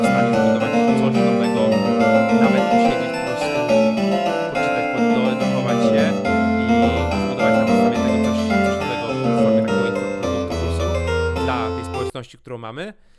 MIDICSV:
0, 0, Header, 1, 2, 480
1, 0, Start_track
1, 0, Tempo, 566572
1, 263, Time_signature, 6, 3, 24, 8
1, 10249, End_track
2, 0, Start_track
2, 0, Title_t, "Harpsichord"
2, 0, Program_c, 0, 6
2, 32, Note_on_c, 0, 77, 61
2, 34, Note_on_c, 0, 55, 64
2, 35, Note_on_c, 0, 48, 60
2, 145, Note_off_c, 0, 48, 0
2, 155, Note_on_c, 0, 46, 64
2, 178, Note_off_c, 0, 77, 0
2, 179, Note_off_c, 0, 55, 0
2, 265, Note_off_c, 0, 46, 0
2, 282, Note_on_c, 0, 78, 63
2, 283, Note_on_c, 0, 45, 59
2, 283, Note_on_c, 0, 62, 79
2, 424, Note_off_c, 0, 45, 0
2, 425, Note_off_c, 0, 62, 0
2, 511, Note_on_c, 0, 60, 64
2, 517, Note_on_c, 0, 50, 56
2, 620, Note_on_c, 0, 58, 67
2, 622, Note_off_c, 0, 60, 0
2, 660, Note_off_c, 0, 50, 0
2, 736, Note_off_c, 0, 58, 0
2, 745, Note_on_c, 0, 48, 72
2, 746, Note_on_c, 0, 57, 74
2, 890, Note_off_c, 0, 48, 0
2, 891, Note_off_c, 0, 57, 0
2, 966, Note_off_c, 0, 78, 0
2, 971, Note_on_c, 0, 55, 68
2, 973, Note_on_c, 0, 46, 62
2, 976, Note_on_c, 0, 79, 62
2, 1123, Note_off_c, 0, 79, 0
2, 1218, Note_on_c, 0, 81, 64
2, 1321, Note_off_c, 0, 46, 0
2, 1330, Note_on_c, 0, 45, 62
2, 1364, Note_off_c, 0, 81, 0
2, 1447, Note_off_c, 0, 45, 0
2, 1455, Note_on_c, 0, 82, 65
2, 1461, Note_on_c, 0, 43, 69
2, 1570, Note_on_c, 0, 46, 69
2, 1572, Note_off_c, 0, 43, 0
2, 1602, Note_off_c, 0, 82, 0
2, 1666, Note_off_c, 0, 55, 0
2, 1686, Note_off_c, 0, 46, 0
2, 1693, Note_on_c, 0, 45, 58
2, 1698, Note_on_c, 0, 77, 71
2, 1701, Note_on_c, 0, 62, 70
2, 1812, Note_off_c, 0, 62, 0
2, 1818, Note_on_c, 0, 60, 64
2, 1840, Note_off_c, 0, 45, 0
2, 1930, Note_off_c, 0, 60, 0
2, 1939, Note_on_c, 0, 57, 80
2, 1941, Note_on_c, 0, 58, 64
2, 2050, Note_off_c, 0, 57, 0
2, 2051, Note_off_c, 0, 58, 0
2, 2066, Note_on_c, 0, 60, 67
2, 2068, Note_on_c, 0, 55, 76
2, 2174, Note_off_c, 0, 60, 0
2, 2175, Note_off_c, 0, 55, 0
2, 2180, Note_on_c, 0, 62, 74
2, 2184, Note_on_c, 0, 53, 84
2, 2291, Note_off_c, 0, 62, 0
2, 2296, Note_on_c, 0, 58, 62
2, 2328, Note_off_c, 0, 53, 0
2, 2391, Note_off_c, 0, 77, 0
2, 2409, Note_off_c, 0, 58, 0
2, 2410, Note_on_c, 0, 60, 65
2, 2414, Note_on_c, 0, 79, 67
2, 2419, Note_on_c, 0, 52, 68
2, 2561, Note_off_c, 0, 79, 0
2, 2658, Note_on_c, 0, 81, 67
2, 2758, Note_off_c, 0, 60, 0
2, 2769, Note_on_c, 0, 62, 62
2, 2803, Note_off_c, 0, 81, 0
2, 2879, Note_off_c, 0, 52, 0
2, 2885, Note_off_c, 0, 62, 0
2, 2891, Note_on_c, 0, 64, 67
2, 2893, Note_on_c, 0, 50, 81
2, 2894, Note_on_c, 0, 79, 69
2, 3005, Note_on_c, 0, 62, 73
2, 3006, Note_off_c, 0, 64, 0
2, 3040, Note_off_c, 0, 50, 0
2, 3041, Note_off_c, 0, 79, 0
2, 3123, Note_off_c, 0, 62, 0
2, 3124, Note_on_c, 0, 61, 71
2, 3125, Note_on_c, 0, 57, 80
2, 3126, Note_on_c, 0, 76, 66
2, 3274, Note_off_c, 0, 61, 0
2, 3275, Note_off_c, 0, 57, 0
2, 3365, Note_on_c, 0, 55, 80
2, 3366, Note_on_c, 0, 64, 62
2, 3484, Note_off_c, 0, 55, 0
2, 3488, Note_on_c, 0, 53, 77
2, 3516, Note_off_c, 0, 64, 0
2, 3606, Note_off_c, 0, 53, 0
2, 3606, Note_on_c, 0, 62, 74
2, 3611, Note_on_c, 0, 52, 82
2, 3757, Note_off_c, 0, 62, 0
2, 3760, Note_off_c, 0, 52, 0
2, 3829, Note_off_c, 0, 76, 0
2, 3856, Note_on_c, 0, 77, 59
2, 3857, Note_on_c, 0, 60, 58
2, 3858, Note_on_c, 0, 50, 69
2, 4207, Note_off_c, 0, 60, 0
2, 4216, Note_on_c, 0, 58, 53
2, 4321, Note_on_c, 0, 57, 58
2, 4333, Note_off_c, 0, 58, 0
2, 4447, Note_off_c, 0, 57, 0
2, 4450, Note_on_c, 0, 60, 60
2, 4561, Note_off_c, 0, 77, 0
2, 4562, Note_off_c, 0, 50, 0
2, 4573, Note_off_c, 0, 60, 0
2, 4577, Note_on_c, 0, 55, 54
2, 4580, Note_on_c, 0, 76, 52
2, 4584, Note_on_c, 0, 48, 59
2, 4732, Note_off_c, 0, 76, 0
2, 4734, Note_off_c, 0, 48, 0
2, 4815, Note_on_c, 0, 74, 53
2, 4823, Note_on_c, 0, 46, 52
2, 4938, Note_on_c, 0, 45, 60
2, 4942, Note_off_c, 0, 46, 0
2, 4969, Note_off_c, 0, 74, 0
2, 5060, Note_off_c, 0, 45, 0
2, 5065, Note_on_c, 0, 43, 67
2, 5068, Note_on_c, 0, 76, 62
2, 5216, Note_off_c, 0, 43, 0
2, 5218, Note_off_c, 0, 76, 0
2, 5286, Note_off_c, 0, 55, 0
2, 5294, Note_on_c, 0, 77, 53
2, 5297, Note_on_c, 0, 41, 57
2, 5299, Note_on_c, 0, 57, 49
2, 5655, Note_off_c, 0, 57, 0
2, 5665, Note_on_c, 0, 58, 55
2, 5770, Note_off_c, 0, 41, 0
2, 5781, Note_on_c, 0, 40, 62
2, 5782, Note_on_c, 0, 60, 56
2, 5784, Note_off_c, 0, 58, 0
2, 5903, Note_off_c, 0, 60, 0
2, 5904, Note_on_c, 0, 62, 56
2, 5933, Note_off_c, 0, 40, 0
2, 6002, Note_off_c, 0, 77, 0
2, 6024, Note_off_c, 0, 62, 0
2, 6027, Note_on_c, 0, 64, 61
2, 6028, Note_on_c, 0, 79, 53
2, 6030, Note_on_c, 0, 43, 56
2, 6178, Note_off_c, 0, 64, 0
2, 6179, Note_off_c, 0, 79, 0
2, 6180, Note_off_c, 0, 43, 0
2, 6263, Note_on_c, 0, 77, 57
2, 6270, Note_on_c, 0, 45, 56
2, 6270, Note_on_c, 0, 62, 63
2, 6389, Note_off_c, 0, 62, 0
2, 6392, Note_on_c, 0, 60, 58
2, 6416, Note_off_c, 0, 77, 0
2, 6420, Note_off_c, 0, 45, 0
2, 6498, Note_on_c, 0, 43, 63
2, 6501, Note_on_c, 0, 76, 62
2, 6502, Note_on_c, 0, 58, 70
2, 6510, Note_off_c, 0, 60, 0
2, 6652, Note_off_c, 0, 43, 0
2, 6654, Note_off_c, 0, 76, 0
2, 6655, Note_off_c, 0, 58, 0
2, 6733, Note_on_c, 0, 41, 56
2, 6736, Note_on_c, 0, 57, 61
2, 6739, Note_on_c, 0, 74, 56
2, 6847, Note_on_c, 0, 72, 58
2, 6862, Note_off_c, 0, 74, 0
2, 6976, Note_off_c, 0, 72, 0
2, 6982, Note_on_c, 0, 74, 64
2, 7103, Note_off_c, 0, 74, 0
2, 7103, Note_on_c, 0, 76, 56
2, 7202, Note_on_c, 0, 77, 65
2, 7204, Note_on_c, 0, 55, 68
2, 7208, Note_off_c, 0, 57, 0
2, 7223, Note_off_c, 0, 76, 0
2, 7332, Note_off_c, 0, 77, 0
2, 7335, Note_on_c, 0, 74, 60
2, 7361, Note_off_c, 0, 55, 0
2, 7438, Note_off_c, 0, 41, 0
2, 7459, Note_off_c, 0, 74, 0
2, 7463, Note_on_c, 0, 50, 67
2, 7467, Note_on_c, 0, 69, 65
2, 7614, Note_off_c, 0, 50, 0
2, 7702, Note_on_c, 0, 48, 72
2, 7823, Note_off_c, 0, 48, 0
2, 7830, Note_on_c, 0, 46, 68
2, 7945, Note_on_c, 0, 45, 80
2, 7947, Note_off_c, 0, 46, 0
2, 8096, Note_off_c, 0, 45, 0
2, 8168, Note_off_c, 0, 69, 0
2, 8200, Note_on_c, 0, 70, 66
2, 8202, Note_on_c, 0, 43, 62
2, 8346, Note_off_c, 0, 70, 0
2, 8434, Note_on_c, 0, 72, 64
2, 8581, Note_off_c, 0, 72, 0
2, 8660, Note_off_c, 0, 43, 0
2, 8666, Note_on_c, 0, 74, 71
2, 8669, Note_on_c, 0, 41, 69
2, 8815, Note_off_c, 0, 74, 0
2, 8817, Note_off_c, 0, 41, 0
2, 8900, Note_on_c, 0, 40, 58
2, 8910, Note_on_c, 0, 76, 83
2, 9056, Note_off_c, 0, 76, 0
2, 9148, Note_on_c, 0, 74, 74
2, 9262, Note_off_c, 0, 74, 0
2, 9274, Note_on_c, 0, 72, 70
2, 9382, Note_on_c, 0, 70, 76
2, 9385, Note_off_c, 0, 72, 0
2, 9531, Note_off_c, 0, 70, 0
2, 9597, Note_off_c, 0, 40, 0
2, 9624, Note_on_c, 0, 41, 67
2, 9628, Note_on_c, 0, 69, 72
2, 10092, Note_off_c, 0, 69, 0
2, 10116, Note_on_c, 0, 67, 73
2, 10249, Note_off_c, 0, 41, 0
2, 10249, Note_off_c, 0, 67, 0
2, 10249, End_track
0, 0, End_of_file